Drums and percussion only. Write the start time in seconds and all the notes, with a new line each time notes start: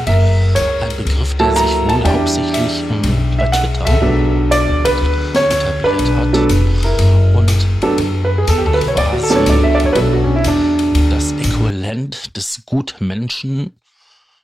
0.07 ride
0.56 hi-hat pedal, ride
0.90 ride
1.07 ride
1.56 cross-stick, hi-hat pedal, ride
1.89 ride
2.05 ride
2.54 hi-hat pedal, ride
3.03 ride
3.53 cross-stick, hi-hat pedal, ride
3.87 kick, ride
4.52 hi-hat pedal, ride
4.85 ride
5.34 snare, ride
5.50 cross-stick, hi-hat pedal, ride
5.99 ride
6.49 hi-hat pedal, ride
6.83 ride
6.99 ride
7.48 cross-stick, hi-hat pedal, ride
7.82 ride
7.98 ride
8.47 hi-hat pedal, ride
8.81 ride
8.97 ride
9.30 snare
9.46 hi-hat pedal, ride
9.80 ride
9.95 ride
10.44 hi-hat pedal, ride
10.79 ride
10.95 ride
11.44 hi-hat pedal, ride